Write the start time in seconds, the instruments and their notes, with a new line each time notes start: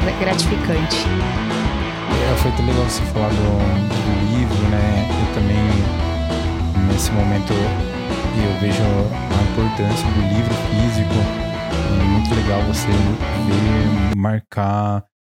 0.01 picked electric bass A1, overdriven electric guitar A2 E3 A3, kick, crash
0.16 crash
0.30 picked electric bass A1, overdriven electric guitar A2 E3, snare, crash
0.45 picked electric bass D2, overdriven electric guitar D3 A3 D4, kick, crash
0.60 picked electric bass A1, overdriven electric guitar A2 E3, crash
0.75 picked electric bass A2, overdriven electric guitar A3 E4 A4, kick, crash
0.91 snare, crash
1.06 picked electric bass F#2, overdriven electric guitar F#3 C#4 F#4, kick, crash
1.20 picked electric bass B1, overdriven electric guitar B2 F#3 B3, kick, crash
1.35 picked electric bass A1, overdriven electric guitar A2 E3 A3, kick, crash
1.50 snare, crash
1.64 picked electric bass C#2, overdriven electric guitar C#3 G#3 C#4, kick, crash
1.80 picked electric bass A1, overdriven electric guitar A2 E3 A3, crash
1.95 crash
2.09 picked electric bass C#2, overdriven electric guitar C#3 G#3 C#4, lead electric guitar C#4 C#5, snare, crash
2.26 snare
2.39 picked electric bass D2, overdriven electric guitar D3 F#3 A3, lead electric guitar A4 A5, kick, open hi-hat
2.55 picked electric bass D2, overdriven electric guitar D3 F#3, lead electric guitar G#4 G#5, open hi-hat
2.69 picked electric bass D2, overdriven electric guitar D3 F#3, lead electric guitar F#4 F#5, snare, open hi-hat
2.84 picked electric bass A2, overdriven electric guitar D3 F#3 A3, kick, open hi-hat
3.00 picked electric bass D2, overdriven electric guitar D3 F#3, lead electric guitar D4 D5, kick, open hi-hat
3.15 picked electric bass B1, overdriven electric guitar D3 F#3 A3, lead electric guitar D4 D5, open hi-hat
3.29 picked electric bass D2, overdriven electric guitar D3 F#3, snare, open hi-hat
3.44 picked electric bass D2, overdriven electric guitar D3 F#3, kick, open hi-hat
3.60 picked electric bass D2, overdriven electric guitar D3 F#3 A3, lead electric guitar C#4 C#5, kick, open hi-hat
3.74 picked electric bass B2, overdriven electric guitar D3 F#3, lead electric guitar D4 D5, open hi-hat
3.89 picked electric bass B2, overdriven electric guitar D3 F#3, snare, open hi-hat
4.04 picked electric bass D2, overdriven electric guitar D3 F#3 A3, kick, open hi-hat
4.20 picked electric bass D3, overdriven electric guitar D3 F#3, kick, open hi-hat
4.34 picked electric bass D2, overdriven electric guitar D3 F#3 A3, open hi-hat
4.50 picked electric bass F#2, overdriven electric guitar D3 F#3, snare, open hi-hat
4.65 picked electric bass E1, overdriven electric guitar E3 B3 E4, kick, open hi-hat
4.79 picked electric bass E1, overdriven electric guitar E3 B3 E4, kick, open hi-hat
4.94 picked electric bass E1, overdriven electric guitar E3 B3, lead electric guitar E4 E5, open hi-hat
5.09 picked electric bass E1, overdriven electric guitar E3 B3, lead electric guitar G#4 G#5, snare, open hi-hat
5.24 picked electric bass B1, overdriven electric guitar E3 B3 E4, lead electric guitar B3 B4, kick, open hi-hat
5.39 picked electric bass E1, overdriven electric guitar E3 B3, lead electric guitar B3 B4, kick, open hi-hat
5.54 picked electric bass D2, overdriven electric guitar E3 B3 E4, open hi-hat
5.68 picked electric bass E1, overdriven electric guitar E3 B3, lead electric guitar C#4 C#5, snare, open hi-hat
5.84 picked electric bass E1, overdriven electric guitar E3 B3, lead electric guitar D4 D5, kick, open hi-hat
5.99 picked electric bass E1, overdriven electric guitar E3 B3 E4, lead electric guitar E4 E5, kick, open hi-hat
6.14 picked electric bass D2, overdriven electric guitar E3 B3, open hi-hat
6.29 picked electric bass D2, overdriven electric guitar E3 B3, snare, open hi-hat
6.44 picked electric bass E1, overdriven electric guitar E3 B3 E4, kick, open hi-hat
6.59 picked electric bass E2, overdriven electric guitar E3 B3, kick, open hi-hat
6.73 picked electric bass E1, overdriven electric guitar E3 B3 E4, open hi-hat
6.89 picked electric bass C#2, overdriven electric guitar E3 B3, snare, open hi-hat
7.04 picked electric bass B1, overdriven electric guitar B2 F#3 B3, kick, open hi-hat
7.19 picked electric bass B1, overdriven electric guitar B2 F#3 B3, kick, open hi-hat
7.34 picked electric bass B1, overdriven electric guitar B2 F#3, lead electric guitar D4 D5, open hi-hat
7.49 picked electric bass B1, overdriven electric guitar B2 F#3, lead electric guitar F#4 F#5, snare, open hi-hat
7.63 picked electric bass F#2, overdriven electric guitar B2 F#3 B3, lead electric guitar B3 B4, kick, open hi-hat
7.79 picked electric bass B1, overdriven electric guitar B2 F#3, lead electric guitar B3 B4, kick, open hi-hat
7.93 picked electric bass A1, overdriven electric guitar B2 F#3 B3, open hi-hat
8.09 picked electric bass B1, overdriven electric guitar B2 F#3, lead electric guitar C#4 C#5, snare, open hi-hat
8.24 picked electric bass B1, overdriven electric guitar B2 F#3, lead electric guitar D4 D5, kick, open hi-hat
8.38 picked electric bass B1, overdriven electric guitar B2 F#3 B3, lead electric guitar E4, kick, open hi-hat
8.42 lead electric guitar E5
8.53 picked electric bass A2, overdriven electric guitar B2 F#3, open hi-hat
8.69 picked electric bass A2, overdriven electric guitar B2 F#3, snare, open hi-hat
8.84 picked electric bass B1, overdriven electric guitar B2 F#3 B3, kick, open hi-hat
8.98 overdriven electric guitar B2 F#3, picked electric bass B2, kick, open hi-hat
9.13 picked electric bass B1, overdriven electric guitar B2 F#3 B3, open hi-hat
9.28 picked electric bass E2, overdriven electric guitar B2 F#3, lead electric guitar D4 D5, snare, open hi-hat
9.44 picked electric bass B1, overdriven electric guitar B2 F#3, kick, open hi-hat
9.58 picked electric bass A1, overdriven electric guitar A2 E3 A3, lead electric guitar A4, kick, open hi-hat
9.63 lead electric guitar A5
9.74 picked electric bass A1, overdriven electric guitar A2 E3, lead electric guitar G#4 G#5, open hi-hat
9.89 picked electric bass A1, overdriven electric guitar A2 E3, snare, open hi-hat
10.04 picked electric bass E2, overdriven electric guitar A2 E3 A3, lead electric guitar F#4 F#5, kick, open hi-hat
10.19 picked electric bass A1, overdriven electric guitar A2 E3, lead electric guitar E4 E5, kick, open hi-hat
10.34 picked electric bass F#1, overdriven electric guitar A2 E3 A3, open hi-hat
10.49 picked electric bass A1, overdriven electric guitar A2 E3, snare, open hi-hat
10.64 picked electric bass A1, overdriven electric guitar A2 E3, kick, open hi-hat
10.79 picked electric bass A1, overdriven electric guitar A2 E3 A3, kick, open hi-hat
10.94 picked electric bass F#2, overdriven electric guitar A2 E3, open hi-hat
11.09 picked electric bass F#2, overdriven electric guitar A2 E3, snare, open hi-hat
11.24 picked electric bass A1, overdriven electric guitar A2 E3 A3, kick, open hi-hat
11.39 overdriven electric guitar A2 E3, picked electric bass A2, kick, open hi-hat
11.53 picked electric bass A1, overdriven electric guitar A2 E3 A3, open hi-hat
11.69 picked electric bass D2, overdriven electric guitar A2 E3, lead electric guitar C#4 C#5, snare, open hi-hat
11.85 picked electric bass C#2, overdriven electric guitar A2 E3, kick, open hi-hat
12.00 picked electric bass D2, overdriven electric guitar D3 A3 D4, lead electric guitar A4, kick, open hi-hat
12.04 lead electric guitar A5
12.15 picked electric bass D2, overdriven electric guitar D3 A3, lead electric guitar G#4 G#5, open hi-hat
12.31 picked electric bass D2, overdriven electric guitar D3 A3, lead electric guitar F#4 F#5, snare, open hi-hat
12.45 picked electric bass A2, overdriven electric guitar D3 A3 D4, kick, open hi-hat
12.60 picked electric bass D2, overdriven electric guitar D3 A3, lead electric guitar D4 D5, kick, open hi-hat
12.75 picked electric bass B1, overdriven electric guitar D3 A3 D4, lead electric guitar D4 D5, open hi-hat
12.91 picked electric bass D2, overdriven electric guitar D3 A3, snare, open hi-hat
13.05 picked electric bass D2, overdriven electric guitar D3 A3, kick, open hi-hat
13.20 picked electric bass D2, overdriven electric guitar D3 A3 D4, lead electric guitar C#4 C#5, kick, open hi-hat
13.35 picked electric bass B2, overdriven electric guitar D3 A3, lead electric guitar D4 D5, open hi-hat
13.50 picked electric bass B2, overdriven electric guitar D3 A3, snare, open hi-hat
13.65 picked electric bass D2, overdriven electric guitar D3 A3 D4, kick, open hi-hat
13.80 picked electric bass D3, overdriven electric guitar D3 A3, kick, open hi-hat
13.95 picked electric bass D2, overdriven electric guitar D3 A3 D4, open hi-hat
14.10 overdriven electric guitar D3 A3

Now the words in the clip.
gratificante. É, foi até legal você falar do, do, do livro, né? Eu também nesse momento eu vejo a importância do livro físico. É muito legal você ver, marcar,